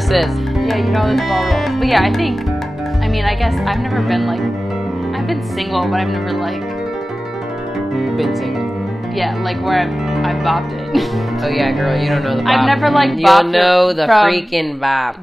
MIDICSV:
0, 0, Header, 1, 5, 480
1, 0, Start_track
1, 0, Tempo, 320171
1, 106, Time_signature, 12, 3, 24, 8
1, 19720, End_track
2, 0, Start_track
2, 0, Title_t, "Kora"
2, 0, Program_c, 0, 46
2, 0, Note_on_c, 0, 43, 84
2, 0, Note_on_c, 0, 50, 72
2, 0, Note_on_c, 0, 55, 81
2, 0, Note_on_c, 0, 58, 74
2, 0, Note_on_c, 0, 70, 67
2, 0, Note_on_c, 0, 74, 57
2, 119, Note_on_c, 0, 48, 90
2, 181, Note_off_c, 0, 43, 0
2, 181, Note_off_c, 0, 50, 0
2, 181, Note_off_c, 0, 55, 0
2, 351, Note_on_c, 0, 62, 66
2, 575, Note_off_c, 0, 74, 0
2, 822, Note_on_c, 0, 55, 80
2, 1070, Note_on_c, 0, 65, 67
2, 1283, Note_off_c, 0, 55, 0
2, 1301, Note_on_c, 0, 55, 77
2, 1306, Note_off_c, 0, 70, 0
2, 1548, Note_on_c, 0, 67, 63
2, 1784, Note_off_c, 0, 67, 0
2, 1790, Note_on_c, 0, 67, 61
2, 2027, Note_on_c, 0, 64, 76
2, 2049, Note_off_c, 0, 58, 0
2, 2117, Note_off_c, 0, 65, 0
2, 2256, Note_off_c, 0, 64, 0
2, 2262, Note_on_c, 0, 64, 72
2, 2505, Note_on_c, 0, 60, 76
2, 2869, Note_off_c, 0, 62, 0
2, 2975, Note_on_c, 0, 43, 93
2, 3049, Note_off_c, 0, 48, 0
2, 3049, Note_off_c, 0, 55, 0
2, 3218, Note_on_c, 0, 69, 66
2, 3697, Note_on_c, 0, 50, 79
2, 3907, Note_off_c, 0, 67, 0
2, 3933, Note_on_c, 0, 72, 58
2, 4150, Note_off_c, 0, 50, 0
2, 4168, Note_on_c, 0, 50, 79
2, 4408, Note_on_c, 0, 74, 60
2, 4612, Note_off_c, 0, 64, 0
2, 4636, Note_off_c, 0, 74, 0
2, 4642, Note_on_c, 0, 74, 53
2, 4891, Note_on_c, 0, 58, 76
2, 4981, Note_off_c, 0, 69, 0
2, 5132, Note_on_c, 0, 70, 63
2, 5203, Note_off_c, 0, 60, 0
2, 5371, Note_on_c, 0, 55, 67
2, 5714, Note_off_c, 0, 72, 0
2, 5835, Note_off_c, 0, 43, 0
2, 5853, Note_on_c, 0, 43, 74
2, 5922, Note_off_c, 0, 50, 0
2, 5922, Note_off_c, 0, 55, 0
2, 6079, Note_on_c, 0, 76, 54
2, 6303, Note_off_c, 0, 74, 0
2, 6317, Note_off_c, 0, 70, 0
2, 6323, Note_on_c, 0, 70, 52
2, 6545, Note_off_c, 0, 43, 0
2, 6563, Note_on_c, 0, 43, 66
2, 6563, Note_on_c, 0, 74, 56
2, 6800, Note_off_c, 0, 76, 0
2, 6806, Note_on_c, 0, 76, 50
2, 7041, Note_off_c, 0, 76, 0
2, 7043, Note_off_c, 0, 58, 0
2, 7047, Note_on_c, 0, 76, 59
2, 7049, Note_on_c, 0, 58, 64
2, 7363, Note_off_c, 0, 43, 0
2, 7532, Note_on_c, 0, 67, 53
2, 7764, Note_on_c, 0, 53, 60
2, 7854, Note_off_c, 0, 76, 0
2, 8224, Note_off_c, 0, 74, 0
2, 8232, Note_off_c, 0, 70, 0
2, 8254, Note_on_c, 0, 69, 68
2, 8344, Note_off_c, 0, 58, 0
2, 8493, Note_on_c, 0, 74, 62
2, 8733, Note_on_c, 0, 43, 77
2, 8804, Note_off_c, 0, 53, 0
2, 8969, Note_on_c, 0, 76, 62
2, 9077, Note_off_c, 0, 74, 0
2, 9083, Note_on_c, 0, 74, 59
2, 9205, Note_on_c, 0, 77, 67
2, 9295, Note_off_c, 0, 76, 0
2, 9316, Note_on_c, 0, 76, 59
2, 9425, Note_off_c, 0, 43, 0
2, 9435, Note_off_c, 0, 74, 0
2, 9441, Note_on_c, 0, 74, 59
2, 9443, Note_on_c, 0, 43, 74
2, 9560, Note_on_c, 0, 72, 60
2, 9649, Note_off_c, 0, 67, 0
2, 9671, Note_off_c, 0, 74, 0
2, 9677, Note_on_c, 0, 74, 59
2, 9792, Note_off_c, 0, 76, 0
2, 9798, Note_on_c, 0, 76, 60
2, 9888, Note_off_c, 0, 77, 0
2, 9909, Note_off_c, 0, 74, 0
2, 9915, Note_on_c, 0, 74, 61
2, 9918, Note_on_c, 0, 58, 67
2, 10008, Note_off_c, 0, 69, 0
2, 10035, Note_off_c, 0, 72, 0
2, 10041, Note_on_c, 0, 72, 65
2, 10164, Note_on_c, 0, 70, 60
2, 10246, Note_off_c, 0, 43, 0
2, 10283, Note_on_c, 0, 69, 57
2, 10373, Note_off_c, 0, 58, 0
2, 10392, Note_on_c, 0, 67, 56
2, 10505, Note_off_c, 0, 69, 0
2, 10511, Note_on_c, 0, 69, 60
2, 10601, Note_off_c, 0, 70, 0
2, 10627, Note_off_c, 0, 67, 0
2, 10630, Note_on_c, 0, 46, 65
2, 10633, Note_on_c, 0, 67, 62
2, 10757, Note_on_c, 0, 70, 60
2, 10847, Note_off_c, 0, 69, 0
2, 10871, Note_on_c, 0, 69, 62
2, 10994, Note_off_c, 0, 67, 0
2, 11000, Note_on_c, 0, 67, 53
2, 11116, Note_on_c, 0, 62, 66
2, 11118, Note_on_c, 0, 65, 60
2, 11208, Note_off_c, 0, 76, 0
2, 11234, Note_on_c, 0, 64, 60
2, 11353, Note_off_c, 0, 62, 0
2, 11359, Note_on_c, 0, 62, 61
2, 11486, Note_off_c, 0, 64, 0
2, 11492, Note_on_c, 0, 64, 62
2, 11576, Note_off_c, 0, 74, 0
2, 11582, Note_off_c, 0, 65, 0
2, 11614, Note_on_c, 0, 43, 88
2, 11689, Note_off_c, 0, 46, 0
2, 11821, Note_off_c, 0, 72, 0
2, 11857, Note_on_c, 0, 76, 57
2, 12088, Note_off_c, 0, 70, 0
2, 12094, Note_on_c, 0, 70, 57
2, 12184, Note_off_c, 0, 69, 0
2, 12322, Note_off_c, 0, 43, 0
2, 12339, Note_on_c, 0, 43, 76
2, 12340, Note_on_c, 0, 74, 64
2, 12573, Note_off_c, 0, 76, 0
2, 12579, Note_on_c, 0, 76, 54
2, 12812, Note_off_c, 0, 76, 0
2, 12814, Note_on_c, 0, 58, 67
2, 12818, Note_on_c, 0, 76, 60
2, 13117, Note_off_c, 0, 67, 0
2, 13131, Note_off_c, 0, 43, 0
2, 13295, Note_on_c, 0, 67, 52
2, 13541, Note_on_c, 0, 53, 72
2, 13631, Note_off_c, 0, 64, 0
2, 13631, Note_off_c, 0, 76, 0
2, 13877, Note_off_c, 0, 62, 0
2, 14001, Note_off_c, 0, 74, 0
2, 14003, Note_off_c, 0, 70, 0
2, 14017, Note_on_c, 0, 69, 68
2, 14107, Note_off_c, 0, 58, 0
2, 14252, Note_on_c, 0, 74, 55
2, 14500, Note_on_c, 0, 43, 77
2, 14572, Note_off_c, 0, 53, 0
2, 14734, Note_on_c, 0, 79, 61
2, 14863, Note_on_c, 0, 77, 59
2, 14976, Note_on_c, 0, 76, 61
2, 15096, Note_off_c, 0, 74, 0
2, 15102, Note_on_c, 0, 74, 67
2, 15203, Note_off_c, 0, 43, 0
2, 15220, Note_on_c, 0, 43, 66
2, 15222, Note_on_c, 0, 72, 60
2, 15345, Note_on_c, 0, 70, 56
2, 15412, Note_off_c, 0, 67, 0
2, 15435, Note_off_c, 0, 69, 0
2, 15460, Note_off_c, 0, 72, 0
2, 15466, Note_on_c, 0, 72, 61
2, 15584, Note_off_c, 0, 74, 0
2, 15590, Note_on_c, 0, 74, 64
2, 15704, Note_off_c, 0, 72, 0
2, 15707, Note_on_c, 0, 58, 67
2, 15710, Note_on_c, 0, 72, 60
2, 15824, Note_off_c, 0, 70, 0
2, 15830, Note_on_c, 0, 70, 59
2, 15937, Note_off_c, 0, 74, 0
2, 15943, Note_on_c, 0, 74, 54
2, 16014, Note_off_c, 0, 43, 0
2, 16052, Note_off_c, 0, 70, 0
2, 16058, Note_on_c, 0, 70, 63
2, 16131, Note_off_c, 0, 79, 0
2, 16176, Note_on_c, 0, 69, 53
2, 16266, Note_off_c, 0, 58, 0
2, 16292, Note_off_c, 0, 70, 0
2, 16298, Note_on_c, 0, 70, 63
2, 16360, Note_off_c, 0, 77, 0
2, 16420, Note_on_c, 0, 46, 68
2, 16424, Note_on_c, 0, 67, 65
2, 16510, Note_off_c, 0, 69, 0
2, 16526, Note_off_c, 0, 76, 0
2, 16534, Note_on_c, 0, 65, 59
2, 16651, Note_off_c, 0, 67, 0
2, 16657, Note_on_c, 0, 67, 61
2, 16774, Note_on_c, 0, 69, 56
2, 16864, Note_off_c, 0, 70, 0
2, 16895, Note_off_c, 0, 65, 0
2, 16898, Note_on_c, 0, 62, 59
2, 16901, Note_on_c, 0, 65, 61
2, 17022, Note_on_c, 0, 64, 56
2, 17132, Note_off_c, 0, 67, 0
2, 17138, Note_on_c, 0, 67, 63
2, 17252, Note_off_c, 0, 65, 0
2, 17258, Note_on_c, 0, 65, 62
2, 17348, Note_off_c, 0, 64, 0
2, 17376, Note_on_c, 0, 43, 84
2, 17457, Note_off_c, 0, 46, 0
2, 17491, Note_off_c, 0, 72, 0
2, 17604, Note_off_c, 0, 74, 0
2, 17612, Note_on_c, 0, 76, 60
2, 17702, Note_off_c, 0, 65, 0
2, 17857, Note_on_c, 0, 70, 54
2, 17946, Note_off_c, 0, 69, 0
2, 18078, Note_off_c, 0, 43, 0
2, 18095, Note_on_c, 0, 43, 67
2, 18100, Note_on_c, 0, 74, 65
2, 18332, Note_off_c, 0, 76, 0
2, 18338, Note_on_c, 0, 76, 64
2, 18573, Note_off_c, 0, 76, 0
2, 18577, Note_on_c, 0, 58, 66
2, 18579, Note_on_c, 0, 76, 59
2, 18900, Note_off_c, 0, 43, 0
2, 19054, Note_off_c, 0, 67, 0
2, 19060, Note_on_c, 0, 67, 51
2, 19295, Note_on_c, 0, 53, 73
2, 19385, Note_off_c, 0, 76, 0
2, 19416, Note_off_c, 0, 62, 0
2, 19720, Note_off_c, 0, 53, 0
2, 19720, Note_off_c, 0, 58, 0
2, 19720, Note_off_c, 0, 67, 0
2, 19720, Note_off_c, 0, 70, 0
2, 19720, Note_off_c, 0, 74, 0
2, 19720, End_track
3, 0, Start_track
3, 0, Title_t, "Cello"
3, 0, Program_c, 1, 42
3, 828, Note_on_c, 1, 60, 82
3, 1062, Note_on_c, 1, 58, 94
3, 1085, Note_off_c, 1, 60, 0
3, 1528, Note_off_c, 1, 58, 0
3, 1537, Note_on_c, 1, 60, 90
3, 1785, Note_on_c, 1, 64, 91
3, 1807, Note_off_c, 1, 60, 0
3, 2259, Note_on_c, 1, 62, 100
3, 2282, Note_off_c, 1, 64, 0
3, 2492, Note_on_c, 1, 60, 90
3, 2515, Note_off_c, 1, 62, 0
3, 2960, Note_off_c, 1, 60, 0
3, 2969, Note_on_c, 1, 58, 75
3, 3472, Note_off_c, 1, 58, 0
3, 5075, Note_on_c, 1, 43, 49
3, 5153, Note_on_c, 1, 41, 91
3, 5176, Note_off_c, 1, 43, 0
3, 5376, Note_on_c, 1, 43, 77
3, 5398, Note_off_c, 1, 41, 0
3, 5620, Note_on_c, 1, 45, 88
3, 5643, Note_off_c, 1, 43, 0
3, 5844, Note_off_c, 1, 45, 0
3, 5853, Note_on_c, 1, 45, 95
3, 6092, Note_on_c, 1, 46, 91
3, 6115, Note_off_c, 1, 45, 0
3, 6565, Note_off_c, 1, 46, 0
3, 6574, Note_on_c, 1, 46, 82
3, 6794, Note_off_c, 1, 46, 0
3, 6800, Note_on_c, 1, 43, 81
3, 7285, Note_on_c, 1, 41, 81
3, 7308, Note_off_c, 1, 43, 0
3, 7753, Note_on_c, 1, 45, 72
3, 7776, Note_off_c, 1, 41, 0
3, 8240, Note_on_c, 1, 41, 61
3, 8263, Note_off_c, 1, 45, 0
3, 8475, Note_off_c, 1, 41, 0
3, 8484, Note_on_c, 1, 41, 77
3, 8734, Note_on_c, 1, 43, 73
3, 8757, Note_off_c, 1, 41, 0
3, 9693, Note_off_c, 1, 43, 0
3, 11861, Note_on_c, 1, 48, 82
3, 12106, Note_on_c, 1, 46, 76
3, 12129, Note_off_c, 1, 48, 0
3, 12581, Note_on_c, 1, 48, 71
3, 12603, Note_off_c, 1, 46, 0
3, 12811, Note_on_c, 1, 46, 72
3, 12834, Note_off_c, 1, 48, 0
3, 13054, Note_off_c, 1, 46, 0
3, 13067, Note_on_c, 1, 43, 73
3, 13311, Note_on_c, 1, 45, 64
3, 13334, Note_off_c, 1, 43, 0
3, 13545, Note_on_c, 1, 46, 73
3, 13568, Note_off_c, 1, 45, 0
3, 13786, Note_on_c, 1, 45, 81
3, 13809, Note_off_c, 1, 46, 0
3, 14271, Note_on_c, 1, 41, 77
3, 14294, Note_off_c, 1, 45, 0
3, 14514, Note_on_c, 1, 38, 89
3, 14537, Note_off_c, 1, 41, 0
3, 16429, Note_off_c, 1, 38, 0
3, 16665, Note_on_c, 1, 45, 91
3, 16915, Note_on_c, 1, 46, 71
3, 16937, Note_off_c, 1, 45, 0
3, 17153, Note_on_c, 1, 48, 88
3, 17176, Note_off_c, 1, 46, 0
3, 17630, Note_on_c, 1, 50, 88
3, 17653, Note_off_c, 1, 48, 0
3, 18107, Note_off_c, 1, 50, 0
3, 18121, Note_on_c, 1, 50, 82
3, 18226, Note_off_c, 1, 50, 0
3, 18353, Note_on_c, 1, 46, 85
3, 18830, Note_on_c, 1, 45, 85
3, 18853, Note_off_c, 1, 46, 0
3, 19311, Note_on_c, 1, 48, 89
3, 19334, Note_off_c, 1, 45, 0
3, 19720, Note_off_c, 1, 48, 0
3, 19720, End_track
4, 0, Start_track
4, 0, Title_t, "Upright bass"
4, 0, Program_c, 2, 32
4, 110, Note_on_c, 2, 36, 106
4, 765, Note_off_c, 2, 36, 0
4, 827, Note_on_c, 2, 43, 93
4, 1482, Note_off_c, 2, 43, 0
4, 1545, Note_on_c, 2, 36, 92
4, 2199, Note_off_c, 2, 36, 0
4, 2257, Note_on_c, 2, 43, 95
4, 2691, Note_off_c, 2, 43, 0
4, 2737, Note_on_c, 2, 48, 83
4, 2953, Note_off_c, 2, 48, 0
4, 2965, Note_on_c, 2, 31, 89
4, 3627, Note_off_c, 2, 31, 0
4, 3699, Note_on_c, 2, 38, 88
4, 4353, Note_off_c, 2, 38, 0
4, 4404, Note_on_c, 2, 31, 101
4, 5065, Note_off_c, 2, 31, 0
4, 5124, Note_on_c, 2, 38, 94
4, 5561, Note_off_c, 2, 38, 0
4, 5606, Note_on_c, 2, 43, 86
4, 5824, Note_off_c, 2, 43, 0
4, 19720, End_track
5, 0, Start_track
5, 0, Title_t, "Calabash"
5, 104, Note_on_c, 9, 36, 58
5, 104, Note_on_c, 9, 38, 20
5, 254, Note_off_c, 9, 36, 0
5, 254, Note_off_c, 9, 38, 0
5, 347, Note_on_c, 9, 38, 59
5, 497, Note_off_c, 9, 38, 0
5, 705, Note_on_c, 9, 38, 46
5, 826, Note_off_c, 9, 38, 0
5, 826, Note_on_c, 9, 36, 55
5, 826, Note_on_c, 9, 38, 19
5, 976, Note_off_c, 9, 36, 0
5, 976, Note_off_c, 9, 38, 0
5, 1057, Note_on_c, 9, 38, 72
5, 1181, Note_off_c, 9, 38, 0
5, 1181, Note_on_c, 9, 38, 18
5, 1331, Note_off_c, 9, 38, 0
5, 1422, Note_on_c, 9, 38, 47
5, 1542, Note_off_c, 9, 38, 0
5, 1542, Note_on_c, 9, 36, 64
5, 1542, Note_on_c, 9, 38, 20
5, 1692, Note_off_c, 9, 36, 0
5, 1692, Note_off_c, 9, 38, 0
5, 1774, Note_on_c, 9, 38, 63
5, 1924, Note_off_c, 9, 38, 0
5, 2139, Note_on_c, 9, 38, 46
5, 2261, Note_on_c, 9, 36, 69
5, 2289, Note_off_c, 9, 38, 0
5, 2411, Note_off_c, 9, 36, 0
5, 2499, Note_on_c, 9, 38, 60
5, 2621, Note_off_c, 9, 38, 0
5, 2621, Note_on_c, 9, 38, 22
5, 2746, Note_off_c, 9, 38, 0
5, 2746, Note_on_c, 9, 38, 21
5, 2864, Note_off_c, 9, 38, 0
5, 2864, Note_on_c, 9, 38, 54
5, 2978, Note_off_c, 9, 38, 0
5, 2978, Note_on_c, 9, 36, 64
5, 2978, Note_on_c, 9, 38, 22
5, 3100, Note_off_c, 9, 38, 0
5, 3100, Note_on_c, 9, 38, 21
5, 3127, Note_off_c, 9, 36, 0
5, 3214, Note_off_c, 9, 38, 0
5, 3214, Note_on_c, 9, 38, 66
5, 3344, Note_off_c, 9, 38, 0
5, 3344, Note_on_c, 9, 38, 21
5, 3494, Note_off_c, 9, 38, 0
5, 3573, Note_on_c, 9, 38, 50
5, 3694, Note_on_c, 9, 36, 64
5, 3723, Note_off_c, 9, 38, 0
5, 3809, Note_on_c, 9, 38, 19
5, 3843, Note_off_c, 9, 36, 0
5, 3927, Note_off_c, 9, 38, 0
5, 3927, Note_on_c, 9, 38, 59
5, 4077, Note_off_c, 9, 38, 0
5, 4289, Note_on_c, 9, 38, 48
5, 4406, Note_on_c, 9, 36, 67
5, 4439, Note_off_c, 9, 38, 0
5, 4556, Note_off_c, 9, 36, 0
5, 4643, Note_on_c, 9, 36, 36
5, 4793, Note_off_c, 9, 36, 0
5, 4883, Note_on_c, 9, 36, 43
5, 5033, Note_off_c, 9, 36, 0
5, 5131, Note_on_c, 9, 36, 50
5, 5280, Note_off_c, 9, 36, 0
5, 5359, Note_on_c, 9, 38, 52
5, 5509, Note_off_c, 9, 38, 0
5, 5603, Note_on_c, 9, 38, 46
5, 5752, Note_off_c, 9, 38, 0
5, 19720, End_track
0, 0, End_of_file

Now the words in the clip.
this is. Yeah, you know how this ball rolls. But yeah, I think, I mean, I guess I've never been like, I've been single, but I've never like Been single. yeah, like where I've I've bopped it. Oh yeah, girl, you don't know the bop. I've never like You'll know the freaking bop.